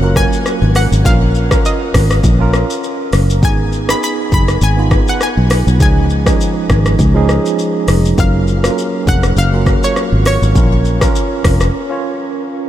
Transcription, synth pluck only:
Already playing: F#5
0.17 G#5
0.76 F#5
1.06 F5
1.66 D#5
3.45 G#5
3.90 B5
4.04 B5
4.34 B5
4.63 G#5
5.09 F#5
5.23 G#5
5.82 G#5
8.20 F5
9.09 F#5
9.38 F5
9.84 C#5
10.27 C#5

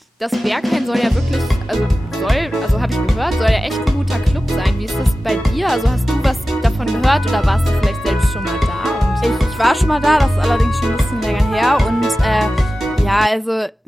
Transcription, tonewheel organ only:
1.33 B3 E4 G#4
1.50 E4 G#4
1.73 B3 E4 G#4
2.12 C#4 E4 A4
2.51 C#4 E4 A4
2.91 D#4 F#4 B4
3.09 F#4 B4
3.31 D#4 F#4 B4
3.70 D#4 G#4 B4
4.10 D#4 G#4 B4
4.50 E4 G#4 B4
4.67 G#4 B4
4.88 E4 G#4 B4
5.28 E4 A4 C#5
5.68 E4 A4 C#5
6.08 D#4 F#4 B4
6.25 F#4 B4
6.47 D#4 F#4 B4
6.87 D#4 G#4 B4
7.26 D#4 G#4 B4
7.66 E4 G#4 B4
8.05 E4 G#4 B4
8.45 E4 A4 C#5
8.84 E4 A4 C#5
9.24 D#4 F#4 B4
9.64 D#4 F#4 B4
10.03 D#4 G#4 B4
10.43 D#4 G#4 B4
10.82 E4 G#4 B4
11.22 E4 G#4 B4
11.62 E4 A4 C#5
12.02 E4 A4 C#5
12.41 D#4 F#4 B4
12.81 D#4 F#4 B4
13.20 D#4 G#4 B4

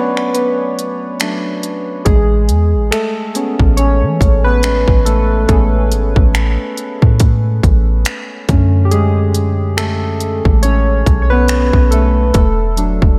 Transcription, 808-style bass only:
2.06 A1
2.49 E2
2.74 A1
3.60 A1
4.03 E3
4.21 A1
4.88 A1
5.49 A1
5.92 G#1
6.17 A1
7.02 A2
7.64 A1
8.49 F#2
10.45 A1
11.07 B1
11.74 B1
12.35 E1
13.02 E1

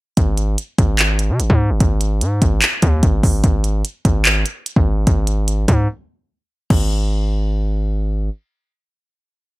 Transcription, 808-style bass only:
0.17 G#1
0.78 G#1
1.29 C3
1.40 G#1
1.50 G#2
1.70 G1
1.80 G#1
2.21 G#2
2.42 G#1
2.83 D#2
3.03 G#1
3.23 G#1
3.44 G#1
4.05 G#1
4.76 G#1
5.07 G#1
5.68 G#2
6.70 G#1

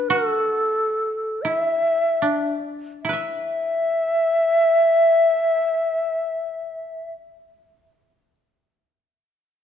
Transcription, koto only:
Already playing: D4 E4
0.10 F#4
1.45 E4
2.22 D4
3.05 E4
3.09 B4
3.13 E5

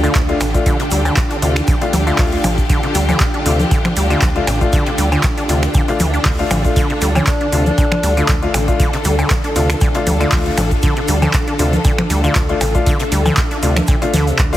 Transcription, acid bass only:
0.03 D3
0.15 F3
0.41 C3
0.66 D3
0.80 C3
0.91 G3
1.05 D3
1.31 D4
1.42 C3
1.56 F3
1.68 D3
1.82 C3
1.93 G3
2.07 D3
2.19 F3
2.44 C3
2.69 D3
2.83 C3
2.95 G3
3.09 D3
3.20 D3
3.34 D4
3.46 C3
3.59 F3
3.71 D3
3.85 C3
3.96 G3
4.10 D3
4.22 F3
4.47 C3
4.73 D3
4.87 C3
4.98 G3
5.12 D3
5.37 D4
5.49 C3
5.63 F3
5.75 D3
5.88 C3
6.00 E3
6.14 D4
6.25 D3
6.51 D3
6.76 D3
6.90 C3
7.02 G3
7.15 D3
7.27 D3
7.41 D4
7.52 C3
7.66 F3
7.78 D3
7.92 C3
8.03 G3
8.17 D3
8.29 F3
8.54 C3
8.80 D3
8.93 C3
9.05 G3
9.19 D3
9.30 D3
9.44 D4
9.56 C3
9.70 F3
9.81 D3
9.95 C3
10.07 G3
10.20 D3
10.32 F3
10.58 C3
10.83 D3
10.97 C3
11.08 G3
11.22 D3
11.34 D3
11.48 D4
11.59 C3
11.73 F3
11.85 D3
11.98 C3
12.10 G3
12.24 D3
12.36 F3
12.61 C3
12.86 D3
13.00 C3
13.12 G3
13.26 D3
13.51 D4
13.63 C3
13.76 F3
13.88 D3
14.02 C3
14.14 D3
14.27 C3
14.39 D3

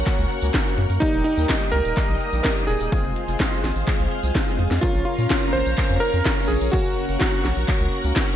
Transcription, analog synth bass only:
0.18 C#2
0.42 C#2
0.78 F#2
0.90 F#2
1.14 D#1
1.37 D#2
1.73 C#2
1.85 D#1
2.09 A#1
2.33 A#1
2.68 D#1
2.80 D#1
3.04 F1
3.28 F1
3.64 G#1
3.75 G#1
3.99 C2
4.23 C2
4.59 F2
4.71 F2
4.94 A#1
5.18 A#2
5.54 G#1
5.66 A#1
5.90 F2
6.14 F2
6.49 A#1
6.61 A#1
6.85 F#1
7.09 F#1
7.45 A#1
7.57 A#1
7.80 C#2
8.04 C#2

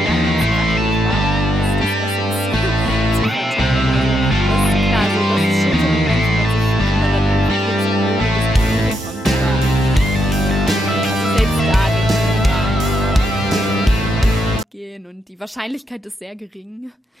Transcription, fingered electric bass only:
0.08 D#2
0.42 A1
1.13 G1
1.84 G2
2.54 A1
2.88 A1
3.25 muted fingered electric bass stroke
3.59 C2
4.31 G1
5.02 G2
5.73 D#2
6.09 A1
6.79 G1
7.49 G2
8.21 A1
8.56 A1
8.91 muted fingered electric bass stroke
9.27 C2
9.97 G1
10.68 G2
11.38 D#2
11.74 A1
12.45 G1
13.16 G2
13.87 A1
14.23 A1
14.59 muted fingered electric bass stroke

